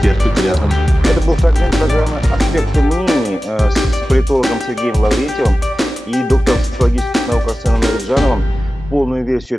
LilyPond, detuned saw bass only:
\new Staff \with { instrumentName = "Detuned saw bass" } { \clef bass \time 4/4 \key g \minor \tempo 4 = 177 g,,4 r8 d,4. g,,4 | a,,4 g,,8 a,,8 bes,,8 g,,4. | r1 | r1 |
r1 | r1 | g,,8 r2. r8 | }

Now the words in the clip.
терпит рядом. Это был фрагмент программы «Аспекты мнений» э, с политологом Сергеем Лаврентьевым и доктором социологических наук Арсеном Нуриджановым. Полную версию